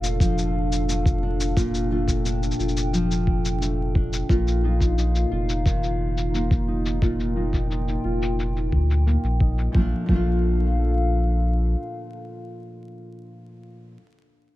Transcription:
Already playing: F1 A#2 A3 D4 F4 A4 F5
0.04 cabasa
0.20 F3, kick, cabasa
0.38 cabasa
0.72 cabasa
0.89 A3, cabasa
1.06 kick, cabasa
1.23 D4
1.40 cabasa
1.56 A#2 F4 G5, kick, cabasa
1.74 cabasa
1.91 A3 D4 F4
2.08 kick, cabasa
2.25 D4, cabasa
2.43 cabasa
2.51 cabasa
2.59 F1 F4, cabasa
2.68 cabasa
2.77 cabasa
2.93 F3, cabasa
3.11 cabasa
3.27 kick
3.45 cabasa
3.61 A3, cabasa
3.95 D4, kick
4.13 cabasa
4.29 A#1 A#2 D#4 F4 F5, kick, cabasa
4.47 cabasa
4.63 A#3 D#4 F4
4.80 kick, cabasa
4.98 D#4, cabasa
5.15 cabasa
5.32 F1 F4
5.49 cabasa
5.66 D#3, kick, cabasa
5.83 cabasa
6.17 cabasa
6.34 A#3, cabasa
6.51 kick, cabasa
6.68 D#4
6.86 cabasa
7.02 A#2 F4 G5, kick, cabasa
7.20 cabasa
7.36 A#3 D#4 F4
7.53 kick, cabasa
7.70 D#4, cabasa
7.88 cabasa
8.04 F1 F4
8.22 cabasa
8.39 cabasa
8.56 cabasa
8.72 D2, kick
8.90 cabasa
9.06 A#3, cabasa
9.23 A#1, cabasa
9.40 D#4, kick
9.58 cabasa
9.72 A#1 A#2 F3 D4 A4 F5, kick
9.77 A3 D4
9.81 F4
10.06 A#1 A#2 F3, kick
10.11 A3 D4
10.16 F4

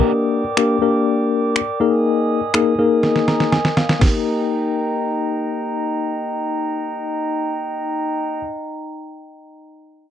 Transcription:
Already playing: A#3 D4 G4 A#4 D5 G5 D6
0.57 A#3 D4 G4 A#4, finger snap
0.82 A#3 D4 G4 A#4
1.56 finger snap
1.80 A#3 D#4 G#4 A#4 D#5 G#5 D#6
2.54 A#3 D#4 G#4 A#4, finger snap
2.78 A#3 D#4 G#4 A#4
3.03 snare
3.16 snare
3.28 A#5, snare
3.40 snare
3.52 G#5, snare
3.65 snare
3.77 F5, snare
3.89 snare
4.00 A#3 D#4 G4 A#4 D#5 G5 A#5, kick, snare, crash

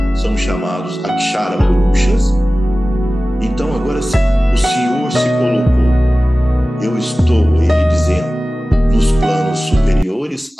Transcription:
Already playing: F#1 E3 F#3 A3 C#4 F#4 G#4 A4 B4 E5
1.09 F#5
1.58 F#1 F#3 B3 C#4 A4 G#5 A5
1.63 B4
4.13 F#1 C#5 E5
4.64 F#4 F#5
5.14 B2 D#3 B3 A4 C#5 D#5
5.19 D5
5.25 D#5
5.67 B1
7.19 D#2
7.70 D#5
8.71 D#1 D#3 A#3 D#4 G4 D#5
9.22 F#5
9.72 D1 D3 A3 C#4 F#4 C#5
9.77 E5

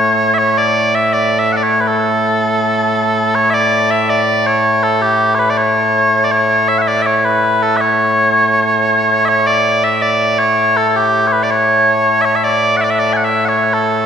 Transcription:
Already playing: A2 A3 C#5
0.34 E5
0.39 C#5
0.58 D5
0.95 E5
1.13 D5
1.39 E5
1.52 F#5
1.57 D5
1.63 C#5
1.80 B4
1.87 A4
3.35 C#5
3.51 D5 E5
3.91 E5
4.10 D5
4.47 C#5
4.83 A4
5.02 G4
5.35 C#5
5.39 B4
5.50 D5
5.58 C#5
6.24 D5
6.32 C#5
6.69 E5
6.78 E5 F#5
6.88 D5
7.02 E5
7.07 C#5
7.17 C#5
7.25 B4
7.63 A4
7.77 E5
7.81 C#5
9.25 C#5 E5
9.47 D5
9.84 E5
10.02 D5
10.39 C#5
10.77 A4
10.88 A4
10.96 G4
11.27 C#5
11.32 B4
11.43 D5
11.51 C#5
12.22 C#5 E5
12.36 E5
12.44 D5
12.77 E5 F#5
12.84 D5
12.90 E5
12.99 D5
13.13 F#5 G#5
13.24 E5
13.45 C#5 F#5
13.73 A4

